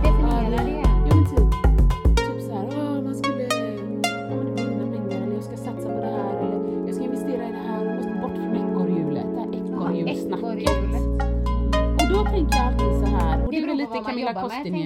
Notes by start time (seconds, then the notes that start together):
Already playing: E3 F#3 A4 F#5
0.04 F#1 F#4, cajon bass, cajon slap, high agogo
0.19 cajon slap
0.31 cajon slap
0.46 cajon slap
0.58 cajon bass, cajon slap, low woodblock
0.72 cajon slap
0.84 F#1, cajon slap, high agogo
0.99 cajon slap
1.11 F#2, cajon bass, high agogo
1.25 cajon bass
1.37 G#1, cajon bass
1.52 cajon bass, high agogo
1.64 G#1, cajon bass, low woodblock
1.78 F#1, cajon bass
1.90 cajon bass, high agogo
2.05 A1, cajon bass
2.15 A#2 G#3 A#3 C#4 G#4 A#4 C5
2.43 cajon slap
2.58 cajon slap
2.70 cajon slap
2.84 cajon slap
2.97 cajon slap
3.11 cajon slap
3.23 C#5, cajon slap
3.38 cajon slap
3.50 D#5, cajon slap
3.64 cajon slap
3.76 cajon slap
3.91 cajon slap
4.03 F5, cajon slap
4.18 cajon slap
4.28 A#2 A#3 C#4 G#4 C5, cajon slap
4.44 cajon slap
4.56 cajon slap
4.71 cajon slap
4.83 cajon slap
4.97 cajon slap
5.09 cajon slap
5.24 cajon slap
5.36 cajon slap
5.50 cajon slap
5.62 cajon slap
5.77 F4 C#5, cajon slap
5.89 G#4 F5, cajon slap
6.03 A#4 G5, cajon slap
6.15 C5 G#5, cajon slap
6.30 G#4 F5, cajon slap
6.40 F#3 A3 C#4 E4 G#4 A4 G#5, cajon slap
6.56 cajon slap
6.68 cajon slap
6.83 cajon slap
6.95 cajon slap
7.09 cajon slap
7.21 cajon slap
7.36 cajon slap
7.48 cajon slap
7.63 cajon slap
7.75 cajon slap
7.89 cajon slap
8.01 cajon slap
8.15 cajon slap
8.27 cajon slap
8.42 cajon slap
8.52 F#3 C#4 E4 G#4 A4, cajon slap
8.69 cajon slap
8.81 cajon slap
8.95 cajon slap
9.07 cajon slap
9.22 cajon slap
9.34 cajon slap
9.48 cajon slap
9.61 cajon slap
9.75 cajon slap
9.86 F#3 C#4 E4 G#4 B4, cajon slap
10.02 cajon slap
10.14 cajon slap
10.28 cajon slap
10.40 cajon slap
10.55 cajon slap
10.65 A#1 A#2 G#3 A#3 C#4 G#4 C#5, high agogo
10.93 cajon slap
11.08 cajon slap
11.20 cajon slap, low woodblock
11.34 cajon slap
11.46 cajon slap, high agogo
11.61 cajon slap
11.73 D#5, high agogo
11.87 cajon slap
11.99 F5
12.14 high agogo
12.26 cajon slap, low woodblock
12.40 cajon slap
12.52 G#5, high agogo
12.67 cajon slap
12.77 A#2 A#3 C#4 G#4 C#5, high agogo
12.94 cajon slap
13.06 cajon slap
13.20 cajon slap
13.32 low woodblock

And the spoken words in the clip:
Definiera det. Jo men typ Typ så här, "Åh, man skulle ja, men vinna pengar eller jag ska satsa på det här eller jag ska investera i det här och måste bort från ekorrhjulet. Det här ekorrhjulssnacket. ekorrhjulet. Och då tänker jag alltid så här, och Det det, är lite Camilla